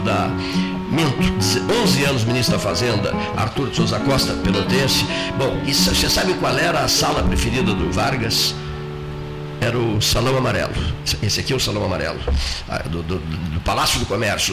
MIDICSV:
0, 0, Header, 1, 2, 480
1, 0, Start_track
1, 0, Key_signature, 2, "major"
1, 0, Tempo, 434153
1, 812, Time_signature, 3, 2, 24, 8
1, 5611, Tempo, 460829
1, 7051, Tempo, 515021
1, 8011, Tempo, 547445
1, 14074, End_track
2, 0, Start_track
2, 0, Title_t, "Steel-string acoustic guitar"
2, 0, Program_c, 0, 25
2, 0, Note_on_c, 0, 50, 62
2, 0, Note_on_c, 0, 54, 63
2, 0, Note_on_c, 0, 64, 50
2, 102, Note_on_c, 0, 61, 61
2, 283, Note_off_c, 0, 50, 0
2, 340, Note_on_c, 0, 42, 60
2, 576, Note_off_c, 0, 54, 0
2, 591, Note_on_c, 0, 54, 62
2, 768, Note_off_c, 0, 42, 0
2, 783, Note_off_c, 0, 64, 0
2, 788, Note_off_c, 0, 61, 0
2, 820, Note_on_c, 0, 38, 82
2, 1077, Note_on_c, 0, 66, 56
2, 1248, Note_off_c, 0, 38, 0
2, 1294, Note_off_c, 0, 54, 0
2, 1303, Note_on_c, 0, 50, 66
2, 1312, Note_on_c, 0, 54, 62
2, 1546, Note_on_c, 0, 61, 58
2, 1730, Note_off_c, 0, 50, 0
2, 1776, Note_on_c, 0, 45, 66
2, 2015, Note_off_c, 0, 54, 0
2, 2028, Note_on_c, 0, 54, 61
2, 2205, Note_off_c, 0, 45, 0
2, 2229, Note_off_c, 0, 61, 0
2, 2235, Note_off_c, 0, 66, 0
2, 2251, Note_on_c, 0, 40, 83
2, 2259, Note_off_c, 0, 54, 0
2, 2511, Note_on_c, 0, 64, 58
2, 2682, Note_off_c, 0, 40, 0
2, 2731, Note_on_c, 0, 52, 63
2, 2740, Note_on_c, 0, 56, 63
2, 2984, Note_on_c, 0, 59, 63
2, 3162, Note_off_c, 0, 52, 0
2, 3218, Note_on_c, 0, 47, 76
2, 3443, Note_off_c, 0, 56, 0
2, 3456, Note_on_c, 0, 56, 67
2, 3645, Note_off_c, 0, 47, 0
2, 3663, Note_off_c, 0, 56, 0
2, 3667, Note_off_c, 0, 59, 0
2, 3670, Note_off_c, 0, 64, 0
2, 3694, Note_on_c, 0, 45, 87
2, 3934, Note_on_c, 0, 66, 61
2, 4123, Note_off_c, 0, 45, 0
2, 4165, Note_on_c, 0, 52, 67
2, 4171, Note_on_c, 0, 57, 66
2, 4422, Note_on_c, 0, 61, 62
2, 4599, Note_off_c, 0, 52, 0
2, 4662, Note_on_c, 0, 40, 70
2, 4889, Note_off_c, 0, 57, 0
2, 4897, Note_on_c, 0, 54, 63
2, 5015, Note_off_c, 0, 54, 0
2, 5015, Note_on_c, 0, 57, 57
2, 5087, Note_off_c, 0, 40, 0
2, 5103, Note_off_c, 0, 66, 0
2, 5107, Note_off_c, 0, 61, 0
2, 5132, Note_off_c, 0, 57, 0
2, 5141, Note_on_c, 0, 47, 72
2, 5146, Note_on_c, 0, 50, 53
2, 5155, Note_on_c, 0, 54, 60
2, 5164, Note_on_c, 0, 61, 53
2, 5166, Note_on_c, 0, 62, 63
2, 5376, Note_off_c, 0, 61, 0
2, 5381, Note_on_c, 0, 61, 41
2, 5570, Note_off_c, 0, 47, 0
2, 5609, Note_off_c, 0, 50, 0
2, 5621, Note_on_c, 0, 50, 49
2, 5623, Note_off_c, 0, 62, 0
2, 5627, Note_on_c, 0, 64, 53
2, 5863, Note_off_c, 0, 61, 0
2, 5867, Note_on_c, 0, 61, 47
2, 6034, Note_off_c, 0, 50, 0
2, 6084, Note_off_c, 0, 64, 0
2, 6091, Note_on_c, 0, 50, 54
2, 6099, Note_on_c, 0, 62, 52
2, 6331, Note_off_c, 0, 54, 0
2, 6336, Note_on_c, 0, 54, 50
2, 6513, Note_off_c, 0, 50, 0
2, 6562, Note_on_c, 0, 38, 66
2, 6594, Note_off_c, 0, 61, 0
2, 6820, Note_on_c, 0, 61, 43
2, 7005, Note_off_c, 0, 38, 0
2, 7062, Note_off_c, 0, 62, 0
2, 7067, Note_on_c, 0, 50, 51
2, 7076, Note_on_c, 0, 64, 43
2, 7291, Note_off_c, 0, 61, 0
2, 7305, Note_on_c, 0, 61, 45
2, 7479, Note_off_c, 0, 50, 0
2, 7524, Note_on_c, 0, 50, 43
2, 7527, Note_off_c, 0, 64, 0
2, 7531, Note_on_c, 0, 69, 44
2, 7762, Note_off_c, 0, 54, 0
2, 7773, Note_on_c, 0, 54, 42
2, 7965, Note_off_c, 0, 50, 0
2, 7988, Note_off_c, 0, 69, 0
2, 7994, Note_off_c, 0, 61, 0
2, 8011, Note_on_c, 0, 38, 54
2, 8056, Note_on_c, 0, 50, 43
2, 8093, Note_off_c, 0, 54, 0
2, 8104, Note_on_c, 0, 54, 45
2, 8142, Note_on_c, 0, 61, 43
2, 8190, Note_on_c, 0, 66, 40
2, 8734, Note_off_c, 0, 54, 0
2, 8738, Note_off_c, 0, 66, 0
2, 8738, Note_on_c, 0, 66, 47
2, 8786, Note_off_c, 0, 61, 0
2, 8789, Note_on_c, 0, 69, 51
2, 8839, Note_on_c, 0, 74, 44
2, 11825, Note_off_c, 0, 38, 0
2, 11870, Note_off_c, 0, 50, 0
2, 12211, Note_off_c, 0, 66, 0
2, 12236, Note_off_c, 0, 69, 0
2, 12261, Note_off_c, 0, 74, 0
2, 14074, End_track
0, 0, End_of_file